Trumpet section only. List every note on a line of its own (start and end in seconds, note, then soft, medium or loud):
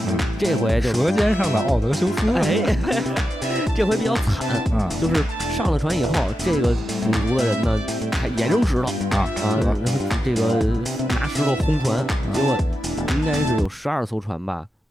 1.19 1.68 E5 loud
3.17 3.39 D5 medium
3.42 3.64 E5 loud
3.66 3.89 A5 medium
4.41 4.63 A5 medium
5.29 5.65 A5 loud
7.14 7.36 D5 medium
7.39 7.61 E5 loud
7.63 7.86 D5 medium
9.12 9.62 E5 medium
11.10 11.33 D5 medium
11.35 11.58 E5 loud
11.60 11.82 A5 medium
12.34 12.57 A5 loud
13.22 13.58 A5 loud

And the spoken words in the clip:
嗯，这回就舌尖上的奥德修斯哎，这回比较惨，啊就是上了船以后，这个种族的人呢，开也扔石头啊啊，然后这个拿石头轰船，啊结果应该是有十二艘船吧，